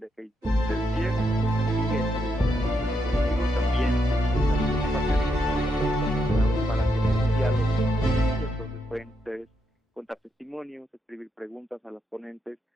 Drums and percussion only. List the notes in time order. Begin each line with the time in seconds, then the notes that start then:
0.45 taiko
1.19 taiko
2.40 taiko
3.13 taiko
4.35 taiko
5.09 taiko
6.31 taiko
6.80 taiko low
7.04 taiko
7.53 taiko low
8.02 taiko